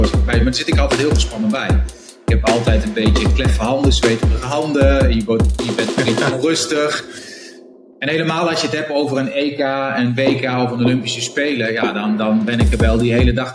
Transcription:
0.04 cross-stick loud
0.04 snare medium
0.14 kick loud
0.14 closed hi-hat medium
0.33 kick medium
0.33 closed hi-hat medium
0.53 closed hi-hat medium
0.72 kick loud
0.72 closed hi-hat medium
0.91 snare loud
0.91 clap loud
0.91 closed hi-hat medium
1.11 kick loud
1.11 closed hi-hat medium
1.31 closed hi-hat medium
1.50 closed hi-hat medium
1.70 kick loud
1.70 closed hi-hat medium
1.89 closed hi-hat medium
2.09 closed hi-hat medium
2.28 kick loud
2.28 closed hi-hat medium
2.47 snare loud
2.47 clap loud
2.47 closed hi-hat medium
2.67 kick loud
2.67 closed hi-hat medium
2.87 closed hi-hat medium
3.06 kick loud
3.06 cross-stick medium
3.06 closed hi-hat medium
3.16 cross-stick loud
3.16 snare medium
3.25 kick loud
3.25 closed hi-hat medium
3.45 kick medium
3.45 closed hi-hat medium
3.65 closed hi-hat medium
3.84 kick loud
3.84 closed hi-hat medium
4.03 snare loud
4.03 clap loud
4.03 closed hi-hat medium
4.23 kick loud
4.23 closed hi-hat medium
4.42 closed hi-hat medium
4.62 closed hi-hat medium
4.81 kick loud
4.81 closed hi-hat medium
5.01 kick medium
5.01 closed hi-hat medium
5.21 closed hi-hat medium
5.40 kick loud
5.40 closed hi-hat medium
5.44 closed hi-hat medium
5.49 closed hi-hat medium
5.54 closed hi-hat soft
5.59 snare medium
5.59 closed hi-hat medium
5.69 snare medium
5.79 snare medium
5.79 closed hi-hat medium
5.88 snare medium
5.98 snare loud
5.98 closed hi-hat medium
6.08 snare medium
6.18 snare loud
6.18 closed hi-hat medium
6.27 snare loud
6.56 closed hi-hat medium
6.76 closed hi-hat medium
6.96 closed hi-hat medium
7.14 closed hi-hat medium
7.54 closed hi-hat medium
7.74 closed hi-hat medium
7.93 closed hi-hat medium
8.12 closed hi-hat medium
8.32 closed hi-hat medium
8.52 closed hi-hat medium
8.70 closed hi-hat medium
9.10 closed hi-hat medium
9.29 closed hi-hat medium
9.49 closed hi-hat medium
9.68 closed hi-hat medium
9.88 closed hi-hat medium
10.08 closed hi-hat medium
10.26 snare loud
10.26 clap loud
10.26 closed hi-hat medium
10.66 closed hi-hat medium
10.85 snare medium
10.85 clap medium
10.85 closed hi-hat medium
11.05 closed hi-hat medium
11.24 closed hi-hat medium
11.44 closed hi-hat medium
11.63 closed hi-hat medium
11.70 closed hi-hat medium
11.76 closed hi-hat medium
11.83 snare loud
11.83 clap loud
12.22 closed hi-hat medium
12.41 closed hi-hat soft
12.47 closed hi-hat soft
12.54 closed hi-hat medium
12.60 kick loud
12.60 closed hi-hat medium
12.60 crash loud
12.67 closed hi-hat medium
12.73 closed hi-hat medium
12.80 kick medium
12.80 closed hi-hat medium
13.00 closed hi-hat medium
13.19 kick medium

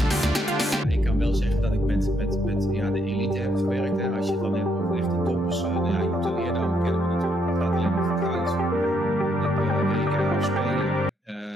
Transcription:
0.00 0.80 D3 medium
0.00 0.80 D4 medium
0.00 0.80 F4 medium
0.00 0.80 A4 medium
0.00 0.85 A4 medium
0.00 0.85 A5 medium
0.10 0.20 D2 loud
0.10 0.21 D3 medium
0.10 0.21 D4 medium
0.10 0.21 F4 medium
0.10 0.21 G4 medium
0.10 0.16 G4 medium
0.10 snare medium
0.10 open hi-hat loud
0.23 0.32 D2 medium
0.23 0.33 D3 medium
0.23 0.33 D4 medium
0.23 0.33 F4 medium
0.23 0.33 D5 medium
0.23 0.30 D5 medium
0.23 snare medium
0.23 closed hi-hat medium
0.35 0.40 G4 medium
0.35 snare medium
0.35 closed hi-hat medium
0.48 0.81 D3 medium
0.48 0.81 D4 medium
0.48 0.81 F4 medium
0.48 0.53 F4 medium
0.48 0.81 G4 loud
0.48 closed hi-hat soft
0.60 0.65 D5 medium
0.60 snare medium
0.60 open hi-hat loud
0.72 0.77 G4 loud
0.72 snare medium
0.84 4.74 G2 medium
0.84 4.75 G3 medium
0.84 4.74 G3 medium
0.84 4.74 D4 medium
0.84 4.75 D4 medium
0.84 4.75 G4 medium
0.84 4.74 A#4 medium
0.84 4.75 A#4 medium
0.84 11.09 D5 medium
0.84 11.09 D6 medium
0.84 impact medium
0.97 1.02 G4 medium
1.33 1.38 G4 medium
1.58 1.63 D5 medium
1.71 1.74 D5 medium
1.83 1.88 G4 medium
1.95 2.00 G3 medium
2.07 2.12 G4 medium
2.20 2.27 D5 medium
2.32 2.37 G4 medium
2.45 2.49 F4 medium
2.56 2.61 D5 medium
2.69 2.74 G4 loud
2.94 2.98 G4 medium
3.30 3.35 G4 medium
3.55 3.60 D5 medium
3.68 3.70 D5 medium
3.79 3.84 G4 medium
3.92 3.97 G3 medium
4.04 4.09 G4 medium
4.17 4.24 D5 medium
4.28 4.34 G4 medium
4.41 4.46 F4 medium
4.53 4.58 D5 medium
4.66 4.71 G4 loud
4.77 8.67 F2 medium
4.77 8.67 F3 medium
4.77 8.68 F3 medium
4.77 8.67 C4 medium
4.77 8.68 C4 medium
4.77 8.68 F4 medium
4.77 8.67 A4 medium
4.77 8.68 A4 medium
4.90 4.95 G4 medium
5.27 5.32 G4 medium
5.51 5.56 D5 medium
5.64 5.67 D5 medium
5.76 5.81 G4 medium
5.89 5.93 G3 medium
6.01 6.06 G4 medium
6.13 6.20 D5 medium
6.25 6.30 G4 medium
6.38 6.43 F4 medium
6.50 6.55 D5 medium
6.62 6.67 G4 loud
6.87 6.92 G4 medium
7.24 7.29 G4 medium
7.48 7.53 D5 medium
7.61 7.64 D5 medium
7.73 7.78 G4 medium
7.86 7.90 G3 medium
7.97 8.02 G4 medium
8.10 8.17 D5 medium
8.22 8.27 G4 medium
8.35 8.39 F4 medium
8.46 8.52 D5 medium
8.59 8.64 G4 loud
8.71 11.09 G2 medium
8.71 11.09 D3 medium
8.71 11.09 G3 medium
8.71 11.09 A#3 medium
8.71 11.09 D4 medium
8.71 11.09 G4 medium
8.71 9.35 A#4 loud
8.71 11.09 A#4 medium
8.84 8.89 G4 medium
9.20 9.25 G4 medium
9.45 9.50 D5 medium
9.58 9.60 D5 medium
9.70 9.75 G4 medium
9.82 9.87 G3 medium
9.94 9.99 G4 medium
10.07 10.14 D5 medium
10.19 10.24 G4 medium
10.19 11.09 C5 loud
10.31 10.36 F4 medium
10.43 10.48 D5 medium
10.56 10.61 G4 loud
10.81 10.85 G4 medium

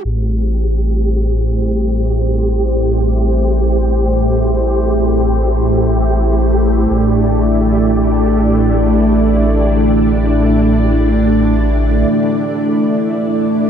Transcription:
0.04 6.86 A1 medium
0.04 13.69 A3 medium
0.04 13.69 E4 medium
0.04 6.86 G4 medium
0.04 12.05 G4 medium
0.04 6.86 C5 medium
6.90 12.05 A1 medium
6.90 13.69 D4 medium
6.90 13.69 D5 medium

